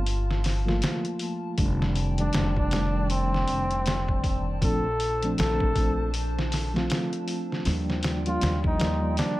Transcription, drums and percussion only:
0.06 open hi-hat
0.31 snare
0.44 snare, open hi-hat
0.68 snare
0.82 snare, open hi-hat
1.05 closed hi-hat
1.19 open hi-hat
1.58 kick, open hi-hat
1.82 snare
1.95 open hi-hat
2.18 closed hi-hat
2.33 snare, open hi-hat
2.56 kick
2.71 snare, open hi-hat
3.10 open hi-hat
3.34 snare
3.48 open hi-hat
3.71 closed hi-hat
3.86 snare, open hi-hat
4.08 kick
4.24 kick, open hi-hat
4.62 kick, open hi-hat
5.00 open hi-hat
5.23 closed hi-hat
5.38 snare, open hi-hat
5.60 kick
5.75 kick, open hi-hat
6.14 open hi-hat
6.39 snare
6.52 snare, open hi-hat
6.76 snare
6.90 snare, open hi-hat
7.13 closed hi-hat
7.28 open hi-hat
7.52 snare
7.65 snare, open hi-hat
7.90 snare
8.03 snare, open hi-hat
8.26 closed hi-hat
8.41 snare, open hi-hat
8.64 kick
8.80 snare, open hi-hat
9.17 snare, open hi-hat

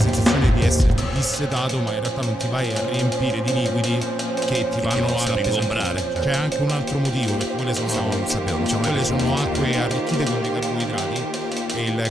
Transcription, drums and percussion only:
0.00 mid tom, open hi-hat
0.09 closed hi-hat
0.13 closed hi-hat
0.18 mid tom
0.26 snare, closed hi-hat
0.44 kick, mid tom, open hi-hat
0.62 closed hi-hat, mid tom
0.80 kick, open hi-hat
0.90 mid tom
0.98 closed hi-hat, crash
1.16 closed hi-hat
1.34 closed hi-hat
1.52 closed hi-hat
1.56 closed hi-hat
1.69 closed hi-hat
1.87 closed hi-hat
2.05 closed hi-hat
2.23 closed hi-hat
2.41 closed hi-hat
2.58 closed hi-hat
2.64 closed hi-hat
2.70 closed hi-hat
2.76 closed hi-hat
2.94 closed hi-hat
2.99 closed hi-hat
3.12 closed hi-hat
3.30 closed hi-hat
3.48 closed hi-hat
3.66 closed hi-hat
3.84 closed hi-hat
4.01 closed hi-hat
4.19 closed hi-hat
4.37 closed hi-hat
4.42 closed hi-hat
4.55 closed hi-hat
4.73 closed hi-hat
4.91 closed hi-hat
5.09 closed hi-hat
5.27 closed hi-hat
5.44 closed hi-hat
5.62 closed hi-hat
5.80 closed hi-hat
5.85 closed hi-hat
5.98 closed hi-hat
6.16 closed hi-hat
6.34 closed hi-hat
6.52 closed hi-hat
6.70 closed hi-hat
6.87 closed hi-hat
7.05 closed hi-hat
7.23 closed hi-hat
7.28 closed hi-hat
7.41 closed hi-hat
7.59 closed hi-hat
7.76 closed hi-hat
7.94 closed hi-hat
8.12 closed hi-hat
8.30 closed hi-hat
8.48 closed hi-hat
8.66 closed hi-hat
8.71 closed hi-hat
8.84 closed hi-hat
9.02 closed hi-hat
9.19 closed hi-hat
9.37 closed hi-hat
9.55 closed hi-hat
9.73 closed hi-hat
9.91 closed hi-hat
10.09 closed hi-hat
10.14 closed hi-hat
10.27 closed hi-hat
10.45 closed hi-hat
10.63 closed hi-hat
10.80 closed hi-hat
10.98 closed hi-hat
11.16 closed hi-hat
11.34 closed hi-hat
11.52 closed hi-hat
11.57 closed hi-hat
11.70 closed hi-hat
11.87 closed hi-hat
12.05 closed hi-hat

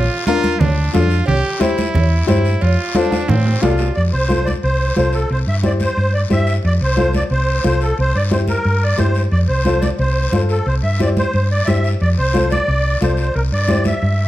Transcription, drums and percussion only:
0.27 cowbell, high conga, short guiro
0.43 high conga, short guiro
0.61 cowbell, low conga, long guiro
0.94 cowbell, high conga, low timbale, short guiro
1.10 short guiro
1.26 cowbell, low conga, long guiro
1.61 cowbell, high conga, short guiro
1.78 high conga, short guiro
1.94 cowbell, low conga, long guiro
2.28 cowbell, high conga, short guiro
2.45 short guiro
2.61 cowbell, long guiro
2.95 cowbell, high conga, short guiro
3.11 high conga, high timbale, short guiro
3.28 cowbell, low conga, high timbale, long guiro
3.45 low timbale
3.62 cowbell, high conga, low timbale, short guiro
3.78 low timbale, short guiro
3.95 long guiro
4.29 high conga, short guiro
4.47 high conga, short guiro
4.63 long guiro
4.96 high conga, short guiro
5.13 short guiro
5.30 long guiro
5.63 high conga, short guiro
5.80 high conga, short guiro
5.97 long guiro
6.30 high conga, short guiro
6.47 short guiro
6.63 long guiro
6.97 high conga, short guiro
7.13 high conga, short guiro
7.30 long guiro
7.64 high conga, short guiro
7.81 short guiro
7.98 long guiro
8.31 high conga, short guiro
8.48 high conga, short guiro
8.65 long guiro
8.98 high conga, short guiro
9.15 short guiro
9.31 long guiro
9.65 high conga, short guiro
9.82 high conga, short guiro
9.99 long guiro
10.32 high conga, short guiro
10.49 short guiro
10.66 long guiro
10.99 high conga, short guiro
11.17 high conga, short guiro
11.33 long guiro
11.67 high conga, short guiro
11.84 short guiro
12.00 long guiro
12.34 high conga, short guiro
12.50 high conga, short guiro
12.67 long guiro
13.01 high conga, short guiro
13.17 short guiro
13.34 long guiro
13.68 high conga, short guiro
13.84 high conga, short guiro
14.02 long guiro

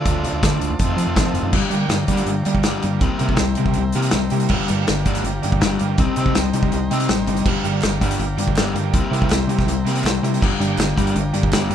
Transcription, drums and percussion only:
0.05 kick, closed hi-hat
0.24 closed hi-hat
0.43 kick, snare, closed hi-hat
0.61 closed hi-hat
0.79 kick, closed hi-hat
0.98 closed hi-hat
1.16 kick, snare, closed hi-hat
1.35 closed hi-hat
1.53 kick, crash
1.71 closed hi-hat
1.89 snare, closed hi-hat
2.08 kick, closed hi-hat
2.17 closed hi-hat
2.27 closed hi-hat
2.45 closed hi-hat
2.55 kick
2.63 snare, closed hi-hat
2.83 closed hi-hat
3.01 kick, closed hi-hat
3.19 closed hi-hat
3.29 kick
3.37 snare, closed hi-hat
3.55 closed hi-hat
3.66 kick
3.74 closed hi-hat
3.92 closed hi-hat
4.02 closed hi-hat
4.11 snare, closed hi-hat
4.30 closed hi-hat
4.40 closed hi-hat
4.49 kick, crash
4.68 closed hi-hat
4.87 snare, closed hi-hat
5.06 kick, closed hi-hat
5.15 snare, closed hi-hat
5.25 closed hi-hat
5.43 closed hi-hat
5.52 kick
5.61 snare, closed hi-hat
5.79 closed hi-hat
5.98 kick, closed hi-hat
6.16 closed hi-hat
6.26 kick
6.35 snare, closed hi-hat
6.54 closed hi-hat
6.63 kick
6.72 closed hi-hat
6.91 closed hi-hat
7.00 closed hi-hat
7.09 snare, closed hi-hat
7.27 closed hi-hat
7.37 closed hi-hat
7.46 kick, crash
7.64 closed hi-hat
7.82 snare, clap, closed hi-hat
8.01 kick, closed hi-hat
8.11 closed hi-hat
8.20 closed hi-hat
8.38 closed hi-hat
8.48 kick
8.57 snare, clap, closed hi-hat
8.76 closed hi-hat
8.94 kick, closed hi-hat
9.13 closed hi-hat
9.22 kick
9.30 snare, clap, closed hi-hat
9.49 closed hi-hat
9.59 kick, snare
9.68 closed hi-hat
9.87 closed hi-hat
9.95 closed hi-hat
10.04 snare, clap, closed hi-hat
10.24 closed hi-hat
10.34 closed hi-hat
10.42 kick, crash
10.61 closed hi-hat
10.78 snare, clap, closed hi-hat
10.98 kick, closed hi-hat
11.07 closed hi-hat
11.16 closed hi-hat
11.34 closed hi-hat
11.43 kick
11.53 snare, clap, closed hi-hat
11.71 closed hi-hat

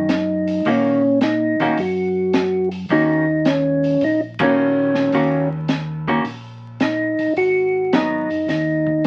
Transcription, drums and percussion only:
0.09 snare, closed hi-hat
0.47 open hi-hat
0.65 kick, open hi-hat
1.21 snare, closed hi-hat
1.60 open hi-hat
1.78 kick, open hi-hat
2.33 snare, closed hi-hat
2.71 open hi-hat
2.89 kick, open hi-hat
3.45 snare, closed hi-hat
3.84 open hi-hat
4.01 kick, open hi-hat
4.39 kick, ride
4.95 snare
5.12 kick, open hi-hat
5.68 snare, closed hi-hat
6.07 kick
6.25 kick, open hi-hat
6.80 snare, closed hi-hat
7.19 open hi-hat
7.37 kick, open hi-hat
7.93 snare, closed hi-hat
8.30 open hi-hat
8.48 kick, snare, open hi-hat
8.87 kick

